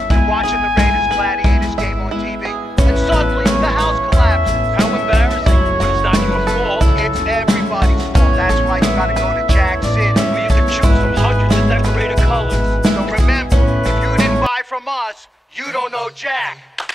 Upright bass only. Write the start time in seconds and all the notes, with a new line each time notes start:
Already playing: G1
0.10 G#1
1.78 G#1
2.78 A1
3.12 A1
4.13 E2
4.46 A1
5.47 F#1
5.80 F#1
6.81 C#2
7.15 F#1
8.16 A1
8.49 A1
9.49 E2
9.83 A1
10.83 G#1
11.17 G#1
12.18 B1
12.52 G#1
13.52 A1
13.86 A1